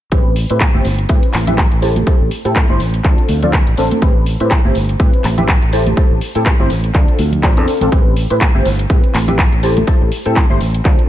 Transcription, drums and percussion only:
0.12 kick loud
0.12 closed hi-hat medium
0.36 open hi-hat medium
0.50 closed hi-hat soft
0.60 kick loud
0.60 clap loud
0.60 closed hi-hat medium
0.75 high conga medium
0.85 open hi-hat medium
0.85 tambourine medium
0.99 closed hi-hat soft
1.09 kick loud
1.09 closed hi-hat medium
1.23 closed hi-hat soft
1.23 tambourine soft
1.33 clap medium
1.33 open hi-hat loud
1.33 tambourine medium
1.33 high conga medium
1.47 closed hi-hat medium
1.47 tambourine soft
1.47 low conga medium
1.58 kick loud
1.58 clap loud
1.58 closed hi-hat medium
1.58 tambourine soft
1.72 closed hi-hat soft
1.82 open hi-hat medium
1.96 closed hi-hat medium
1.96 tambourine soft
1.96 high conga medium
2.07 kick loud
2.07 closed hi-hat medium
2.07 tambourine soft
2.31 open hi-hat medium
2.31 tambourine loud
2.45 closed hi-hat soft
2.45 tambourine soft
2.56 kick loud
2.56 clap loud
2.56 closed hi-hat medium
2.69 high conga medium
2.80 open hi-hat medium
2.80 tambourine medium
2.94 closed hi-hat medium
2.94 tambourine soft
3.04 kick loud
3.04 clap medium
3.04 closed hi-hat medium
3.18 closed hi-hat soft
3.18 tambourine soft
3.29 open hi-hat loud
3.29 tambourine medium
3.29 high conga medium
3.43 closed hi-hat soft
3.43 tambourine soft
3.43 low conga medium
3.53 kick loud
3.53 clap loud
3.53 closed hi-hat medium
3.53 tambourine soft
3.67 closed hi-hat soft
3.77 open hi-hat medium
3.77 tambourine medium
3.91 closed hi-hat soft
3.91 tambourine soft
3.91 high conga loud
4.02 kick loud
4.02 closed hi-hat medium
4.02 tambourine soft
4.26 open hi-hat medium
4.26 tambourine medium
4.40 closed hi-hat soft
4.40 tambourine soft
4.51 kick loud
4.51 clap loud
4.51 closed hi-hat medium
4.65 high conga medium
4.75 open hi-hat medium
4.75 tambourine medium
4.89 closed hi-hat soft
5.00 kick loud
5.00 closed hi-hat medium
5.13 closed hi-hat soft
5.13 tambourine soft
5.24 clap medium
5.24 open hi-hat loud
5.24 tambourine medium
5.24 high conga medium
5.38 closed hi-hat soft
5.38 tambourine soft
5.38 low conga medium
5.48 kick loud
5.48 clap loud
5.48 closed hi-hat medium
5.48 tambourine soft
5.62 closed hi-hat soft
5.73 open hi-hat medium
5.86 closed hi-hat soft
5.86 tambourine soft
5.86 high conga loud
5.97 kick loud
5.97 closed hi-hat medium
5.97 tambourine medium
6.21 open hi-hat medium
6.21 tambourine medium
6.35 closed hi-hat soft
6.35 tambourine soft
6.46 kick loud
6.46 clap loud
6.46 closed hi-hat medium
6.60 high conga medium
6.70 open hi-hat medium
6.70 tambourine medium
6.84 closed hi-hat soft
6.94 kick loud
6.94 clap medium
6.94 closed hi-hat medium
7.07 closed hi-hat soft
7.07 tambourine soft
7.19 open hi-hat loud
7.19 tambourine medium
7.19 high conga medium
7.32 closed hi-hat soft
7.32 tambourine soft
7.32 low conga medium
7.43 kick loud
7.43 clap loud
7.43 closed hi-hat medium
7.43 tambourine soft
7.57 closed hi-hat soft
7.68 open hi-hat medium
7.68 tambourine medium
7.81 closed hi-hat soft
7.81 tambourine soft
7.81 high conga medium
7.92 kick loud
7.92 closed hi-hat medium
8.17 open hi-hat medium
8.17 tambourine medium
8.30 closed hi-hat soft
8.41 kick medium
8.41 clap loud
8.41 closed hi-hat medium
8.55 high conga medium
8.65 open hi-hat medium
8.65 tambourine medium
8.79 closed hi-hat soft
8.79 tambourine soft
8.90 kick loud
8.90 closed hi-hat medium
9.04 closed hi-hat soft
9.04 tambourine soft
9.14 clap medium
9.14 open hi-hat loud
9.14 tambourine medium
9.14 high conga medium
9.28 closed hi-hat soft
9.28 tambourine soft
9.28 low conga medium
9.39 kick loud
9.39 clap loud
9.39 closed hi-hat medium
9.39 tambourine soft
9.52 closed hi-hat soft
9.63 open hi-hat medium
9.63 tambourine medium
9.77 closed hi-hat soft
9.77 tambourine soft
9.77 high conga loud
9.87 kick loud
9.87 closed hi-hat medium
9.87 tambourine medium
10.12 open hi-hat medium
10.12 tambourine medium
10.25 closed hi-hat soft
10.36 kick medium
10.36 clap loud
10.36 closed hi-hat medium
10.50 high conga medium
10.61 open hi-hat medium
10.61 tambourine medium
10.74 closed hi-hat soft
10.74 tambourine soft
10.85 kick loud
10.85 clap medium
10.85 closed hi-hat medium
10.99 closed hi-hat soft
10.99 tambourine soft

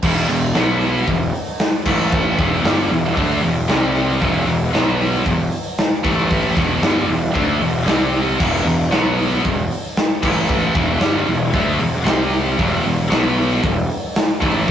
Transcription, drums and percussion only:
0.02 kick loud
0.02 crash loud
0.29 open hi-hat medium
0.55 snare loud
0.55 open hi-hat medium
0.81 open hi-hat medium
1.07 kick medium
1.07 open hi-hat medium
1.33 open hi-hat medium
1.59 snare loud
1.59 open hi-hat medium
1.85 kick loud
1.85 crash loud
2.12 kick loud
2.39 kick loud
2.39 open hi-hat medium
2.65 snare loud
2.65 open hi-hat medium
2.91 open hi-hat medium
3.17 kick loud
3.17 open hi-hat medium
3.43 open hi-hat medium
3.69 snare loud
3.69 open hi-hat medium
3.95 open hi-hat medium
4.22 kick loud
4.22 open hi-hat medium
4.48 open hi-hat medium
4.74 snare loud
4.74 open hi-hat medium
5.00 open hi-hat medium
5.26 kick medium
5.26 open hi-hat medium
5.52 open hi-hat medium
5.78 snare loud
5.78 open hi-hat medium
6.05 kick loud
6.05 open hi-hat medium
6.31 kick loud
6.31 open hi-hat medium
6.57 kick loud
6.57 open hi-hat medium
6.82 snare loud
6.82 open hi-hat medium
7.09 open hi-hat medium
7.35 kick loud
7.35 open hi-hat medium
7.61 open hi-hat medium
7.87 snare loud
7.87 open hi-hat medium
8.14 open hi-hat medium
8.40 kick loud
8.40 crash loud
8.66 open hi-hat medium
8.92 snare loud
8.92 open hi-hat medium
9.19 open hi-hat medium
9.45 kick medium
9.45 open hi-hat medium
9.71 open hi-hat medium
9.97 snare loud
9.97 open hi-hat medium
10.23 kick loud
10.23 crash loud
10.49 kick loud
10.75 kick loud
10.75 open hi-hat medium
11.00 snare loud
11.00 open hi-hat medium
11.27 open hi-hat medium
11.53 kick loud
11.53 open hi-hat loud
11.79 open hi-hat medium
12.06 snare loud
12.06 open hi-hat medium
12.33 open hi-hat medium
12.59 kick loud
12.59 open hi-hat loud
12.85 open hi-hat medium
13.11 snare loud
13.11 open hi-hat medium
13.38 open hi-hat medium
13.64 kick loud
13.64 open hi-hat medium
13.90 open hi-hat medium
14.16 snare loud
14.16 open hi-hat loud
14.42 kick loud
14.42 open hi-hat medium

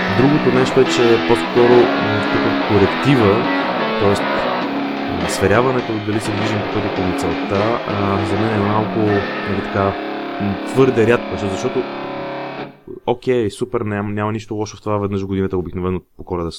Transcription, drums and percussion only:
0.27 open hi-hat medium
0.52 snare loud
0.52 open hi-hat medium
0.86 kick loud
0.86 crash loud
1.44 open hi-hat medium
1.57 kick loud
1.57 snare soft
1.69 snare loud
1.69 open hi-hat loud
2.03 open hi-hat medium
2.18 snare soft
2.30 snare medium
2.46 snare medium
2.75 snare medium
2.86 high tom medium
3.20 high tom medium
3.32 mid tom medium
3.44 kick loud
3.62 mid tom medium
3.79 mid tom medium
4.03 mid tom loud
4.20 floor tom loud
4.37 floor tom loud
4.49 floor tom loud
4.62 kick loud
4.62 ride medium
4.82 snare soft
4.97 ride medium
5.20 snare loud
5.20 ride medium
5.54 kick loud
5.54 ride medium
5.78 ride medium
6.13 ride medium
6.25 kick loud
6.37 snare loud
6.37 ride loud
6.72 ride medium
6.96 kick loud
6.96 ride medium
7.15 snare soft
7.31 ride medium
7.54 snare loud
7.54 ride loud
7.90 kick loud
7.90 ride medium
8.17 snare medium
8.34 snare medium
8.61 high tom medium
8.73 mid tom medium
9.07 kick loud
9.07 crash medium

